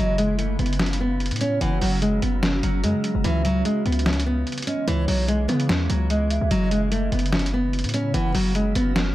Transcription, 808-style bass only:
0.00 0.57 F#1 loud
0.59 1.33 F#1 loud
1.31 1.60 A2 loud
1.61 1.81 F#1 loud
1.82 2.21 F#1 loud
2.22 2.62 F#1 loud
2.63 2.85 F#1 loud
2.84 2.94 F#2 loud
3.15 3.24 F#1 loud
3.24 3.64 C#2 loud
3.86 4.44 C#2 loud
4.88 5.07 C#2 loud
5.08 5.47 B1 loud
5.49 5.71 C#3 loud
5.69 5.89 E2 loud
5.90 6.39 C#2 loud
6.41 6.50 C#2 loud
6.51 7.10 F#1 loud
7.12 7.86 F#1 loud
7.84 8.13 A2 loud
8.14 8.34 F#1 loud
8.35 8.74 F#1 loud
8.75 9.14 F#1 loud

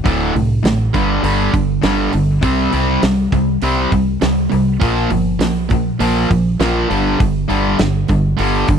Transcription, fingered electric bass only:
0.06 0.30 D1 medium
0.35 0.60 C2 medium
0.64 0.89 A1 medium
0.94 1.19 G1 medium
1.23 1.48 G1 medium
1.54 1.78 G1 medium
1.83 2.08 G1 medium
2.13 2.38 G1 medium
2.43 2.68 C2 medium
2.73 2.98 C2 medium
3.03 3.27 C2 medium
3.32 3.57 C2 medium
3.62 3.87 C2 medium
3.92 4.17 C2 medium
4.22 4.47 C2 medium
4.53 4.77 C2 medium
4.82 5.06 A#1 medium
5.10 5.35 G1 medium
5.39 5.89 A#1 medium
6.00 6.25 A#1 medium
6.31 6.55 A#1 medium
6.59 6.84 A#1 medium
6.90 7.15 G1 medium
7.21 7.45 G1 medium
7.50 7.74 G1 medium
7.79 8.04 G1 medium
8.10 8.34 G1 medium
8.39 8.64 G1 medium
8.69 8.78 G1 medium

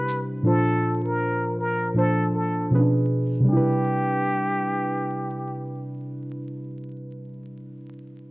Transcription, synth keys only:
0.00 0.26 C3 medium
0.00 0.27 G3 medium
0.00 0.27 D4 medium
0.00 0.28 E4 medium
0.00 0.28 G4 medium
0.43 1.78 A#2 medium
0.43 1.79 F3 medium
0.43 1.79 D4 medium
0.43 1.80 F4 medium
0.47 1.80 C5 medium
1.94 2.71 A#2 medium
1.94 2.70 F3 medium
1.94 2.72 D4 medium
1.94 2.73 A4 medium
1.98 2.73 C5 medium
2.70 3.39 B2 medium
2.70 3.39 F3 medium
2.70 2.80 C#4 medium
2.70 3.40 G#4 medium
2.75 3.41 B4 medium
2.79 3.43 D4 medium
3.40 7.47 C3 medium
3.44 7.51 G3 medium
3.49 7.55 D4 medium
3.49 7.59 E4 medium
3.57 7.63 B4 medium

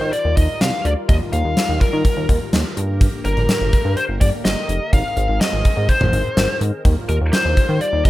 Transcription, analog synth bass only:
0.01 0.11 D#3 loud
0.25 0.35 D#2 medium
0.37 0.47 D#2 medium
0.61 0.71 C2 medium
0.85 0.95 D2 medium
1.09 1.19 D#2 loud
1.33 1.43 D#2 loud
1.45 1.55 D#2 loud
1.69 1.79 D#2 loud
1.93 2.03 D#3 medium
2.17 2.27 D#2 medium
2.29 2.39 D#2 loud
2.53 2.63 D#2 loud
2.77 3.08 G2 loud
3.25 3.35 G1 loud
3.37 3.47 G1 medium
3.61 3.71 G1 loud
3.85 3.95 G2 loud
4.09 4.19 G1 medium
4.21 4.31 G1 medium
4.45 4.55 G1 medium
4.69 4.79 F1 medium
4.93 5.03 G#1 loud
5.17 5.27 G#1 loud
5.29 5.39 G#1 loud
5.53 5.63 G#1 loud
5.77 5.87 G#2 medium
6.01 6.11 G#1 medium
6.13 6.23 G#1 loud
6.37 6.47 G#1 loud
6.61 6.71 G#2 loud
6.85 6.95 D#2 loud
7.09 7.19 D#2 loud
7.21 7.31 D#2 loud
7.45 7.55 D#2 loud
7.69 7.79 D#3 medium
7.93 8.03 D#2 loud
8.05 8.09 D#2 medium

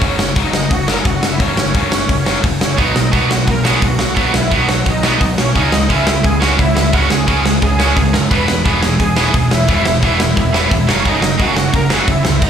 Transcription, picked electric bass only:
0.01 0.16 F#1 medium
0.18 0.33 F#1 medium
0.36 0.66 F#1 medium
0.71 1.01 F#1 medium
1.05 1.20 F#1 medium
1.21 1.37 F#1 medium
1.40 1.55 F#1 medium
1.56 1.72 F#1 medium
1.74 2.04 F#1 medium
2.09 2.39 F#1 medium
2.44 2.59 F#1 medium
2.60 2.75 F#1 medium
2.78 2.93 B1 medium
2.94 3.10 B1 medium
3.13 3.43 B1 medium
3.47 3.77 B1 medium
3.82 3.97 B1 medium
4.00 4.14 B1 medium
4.17 4.32 B1 medium
4.34 4.49 B1 medium
4.52 4.81 B1 medium
4.86 5.16 B1 medium
5.21 5.35 B1 medium
5.37 5.56 B1 medium
5.56 5.70 C#2 medium
5.72 5.87 C#2 medium
5.90 6.20 C#2 medium
6.25 6.54 C#2 loud
6.59 6.74 C#2 medium
6.76 6.91 C#2 medium
6.93 7.08 C#2 medium
7.10 7.25 C#2 medium
7.28 7.57 C#2 medium
7.62 7.92 C#2 medium
7.96 8.11 C#2 medium
8.14 8.29 F#2 medium
8.31 8.46 E1 medium
8.49 8.63 E1 medium
8.65 8.95 E1 medium
9.00 9.29 E1 medium
9.34 9.49 E1 medium
9.52 9.66 E1 medium
9.68 9.83 E1 loud
9.85 10.00 E1 medium
10.03 10.32 E1 medium
10.37 10.67 E1 medium
10.71 10.86 E1 medium
10.88 11.03 F#1 medium
11.06 11.20 F#1 medium
11.21 11.36 F#1 medium
11.40 11.69 F#1 medium
11.74 12.03 F#1 medium
12.08 12.23 F#1 medium
12.24 12.39 C#2 medium

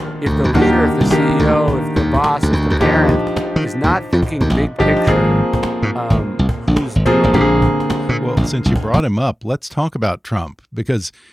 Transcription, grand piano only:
0.00 0.54 D#3 medium
0.00 0.54 A#3 medium
0.00 0.55 D4 medium
0.00 2.81 D#4 medium
0.00 2.83 F4 medium
0.00 0.62 G4 medium
0.54 1.01 D#3 medium
0.54 1.02 A#3 medium
0.54 1.02 D4 medium
0.54 0.63 F#4 medium
0.62 1.05 G4 loud
1.11 1.99 D#3 medium
1.11 2.00 A#3 medium
1.11 2.00 D4 medium
1.11 2.00 G4 medium
2.80 3.69 F3 medium
2.80 3.69 D4 medium
2.80 3.69 D#4 medium
2.80 3.69 G4 medium
4.79 5.02 F3 medium
4.79 5.03 D4 medium
4.79 5.03 D#4 medium
4.79 5.03 G4 loud
5.07 5.96 F3 medium
5.07 5.96 A#3 medium
5.07 5.96 C4 medium
5.07 5.96 G#4 loud
7.05 7.29 F3 medium
7.05 7.29 A#3 medium
7.05 7.30 C4 medium
7.05 7.30 G#4 loud
7.33 8.22 D3 medium
7.33 8.22 A#3 medium
7.33 8.22 C4 medium
7.33 7.42 G4 medium
7.41 8.25 G#4 loud

